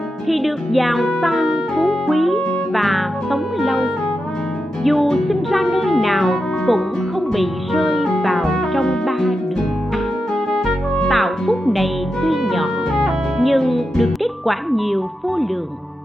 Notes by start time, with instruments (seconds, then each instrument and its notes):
Already playing: trumpet D#4
0.01 nylon-string guitar A#3 D#4 G#4
0.18 nylon-string guitar G#3 A#3 D#4 G#4
0.38 nylon-string guitar A#3 D#4 G#4
0.57 nylon-string guitar E3 B3 E4 F#4
0.93 nylon-string guitar E3 B3 E4 F#4, trumpet B4
1.31 nylon-string guitar E3 B3 E4 F#4, trumpet A#4
1.50 nylon-string guitar B3 E4 F#4
1.68 nylon-string guitar F#2 C#3 F#3 A#3 C#4 F#4, trumpet G#4
2.07 nylon-string guitar F#3 A#3 C#4 F#4, trumpet F#4
2.28 trumpet C#5
2.45 nylon-string guitar F#3 A#3 C#4 F#4
2.64 nylon-string guitar F#3 A#3 C#4 F#4
2.82 nylon-string guitar G#2 D#3 G#3 B3 D#4 G#4
3.13 trumpet C#5
3.20 nylon-string guitar G#3 B3 D#4 G#4, trumpet B4
3.58 nylon-string guitar G#3 B3 D#4 G#4, trumpet A#4
3.77 nylon-string guitar G#3 B3 D#4 G#4
3.96 nylon-string guitar E3 B3 E4 G#4, trumpet G#4
4.17 trumpet D#4
4.35 nylon-string guitar E3 B3 E4 G#4
4.54 nylon-string guitar B3 E4 G#4
4.73 nylon-string guitar E3 B3 E4 G#4
4.92 nylon-string guitar B3 E4 G#4
5.09 nylon-string guitar F#2 C#3 E3 A#3 E4 F#4
5.45 nylon-string guitar E3 A#3 E4 F#4, trumpet A#4
5.65 nylon-string guitar E3 A#3 E4 F#4
5.81 nylon-string guitar E3 A#3 E4 F#4, trumpet G#4
6.01 nylon-string guitar E3 A#3 E4 F#4
6.20 nylon-string guitar B2 F#3 B3 D#4 F#4, trumpet F#4
6.41 trumpet D#4
6.56 nylon-string guitar F#3 B3 D#4 F#4
6.75 nylon-string guitar B3 D#4 F#4
6.93 nylon-string guitar F#3 B3 D#4 F#4
7.12 nylon-string guitar B3 D#4 F#4
7.31 upright bass F#2, nylon-string guitar F#2 C#3 F#3 A#3 C#4 F#4
7.68 nylon-string guitar F#3 A#3 C#4 F#4, trumpet A#4
7.89 nylon-string guitar F#3 A#3 C#4 F#4
8.05 nylon-string guitar F#3 A#3 C#4 F#4, trumpet G#4
8.25 nylon-string guitar F#3 A#3 C#4 F#4
8.43 upright bass D#2, nylon-string guitar D#3 F#3 A#3 D#4 F#4, trumpet F#4
8.64 trumpet D#4
8.81 nylon-string guitar F#3 A#3 D#4 F#4
9.01 nylon-string guitar A#3 D#4 F#4
9.18 nylon-string guitar F#3 A#3 D#4 F#4
9.37 nylon-string guitar A#3 D#4 F#4
9.55 upright bass G#1, nylon-string guitar G#2 D#3 G#3 B3 D#4 G#4
9.90 nylon-string guitar G#3 B3 D#4 G#4, trumpet A#4
10.10 nylon-string guitar G#3 B3 D#4 G#4
10.27 nylon-string guitar G#3 B3 D#4 G#4, trumpet G#4
10.46 nylon-string guitar G#3 B3 D#4 G#4, trumpet G#4
10.63 upright bass F#1, nylon-string guitar F#2 C#3 F#3 A#3 C#4 A#4, trumpet A#4
10.83 trumpet C#5
11.01 nylon-string guitar F#3 A#3 C#4 A#4
11.20 nylon-string guitar F#3 A#3 C#4 A#4
11.37 nylon-string guitar F#3 A#3 C#4 A#4
11.76 upright bass F#1, nylon-string guitar F#2 C#3 F#3 A#3 C#4 A#4
12.12 nylon-string guitar F#3 A#3 C#4 A#4, trumpet B4
12.31 trumpet B4
12.48 nylon-string guitar F#3 A#3 C#4 A#4, trumpet A#4
12.68 nylon-string guitar F#3 A#3 C#4 A#4
12.85 upright bass C#2, nylon-string guitar C#3 E3 C#4 E4 G#4
12.90 trumpet G#4
13.07 trumpet E4
13.23 nylon-string guitar E3 C#4 E4 G#4
13.41 nylon-string guitar C#4 E4 G#4
13.59 nylon-string guitar E3 C#4 E4 G#4
13.78 nylon-string guitar C#4 E4 G#4
13.94 nylon-string guitar F#2 C#3 E3 A#3 E4 F#4, upright bass F#2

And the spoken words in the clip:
thì được giàu sang, phú quý và sống lâu dù sinh ra nơi nào cũng không bị rơi vào trong ba đường ác. Tạo phúc này tuy nhỏ, nhưng được kết quả nhiều vô lượng.